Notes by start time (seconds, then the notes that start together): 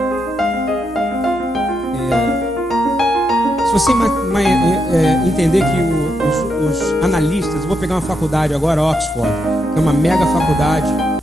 Already playing: C4 C5
0.11 G#4
0.26 D#4
0.39 G#3 F5
0.53 C4
0.67 G#4 D#5
0.82 D#4
0.96 G#3 F5
1.11 C4
1.24 F4 F5
1.40 C4
1.55 G#3 G5
1.68 F4
1.83 C4
1.99 F4
2.12 A#3 F5
2.27 C#4
2.41 A#4
2.57 F4
2.70 A#3 A#5
2.85 C#4
2.99 A#4 G#5
3.15 F4
3.29 A#3 A#5
3.44 C#4
3.58 A#4 A#5
3.73 G4
3.87 A#3 C#6
4.02 C#4
4.16 A#4
4.30 G4
4.45 C3 G#5
4.60 G#3
4.74 D#4
4.89 C4
5.04 C3 G5
5.18 G#3
5.32 D#4
5.47 C4
5.61 C#3 F5
5.76 G#3
5.91 F4
6.06 A#3
6.20 D#3 C5
6.36 A#3
6.50 D#4 A#4
6.66 C#4
6.80 G#3 D#4 G#4 A#4
7.42 D#3 G#4
8.02 G#2
8.93 F5
9.23 G#2 D#5
9.43 G#3 C4 D#4
9.63 G#3 C4 D#4
9.82 G#3 C4 D#4
10.02 G#3 C4 D#4
10.11 A#5
10.22 G#3 C4 D#4
10.40 D#2 G#5
10.61 G#3 C4 D#4
10.80 G#3 C4 D#4
10.99 G#3 C4 D#4 G5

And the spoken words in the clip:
É, se você é, é, entender que os, os, analistas, vou pegar uma faculdade agora, Oxford, que é uma mega faculdade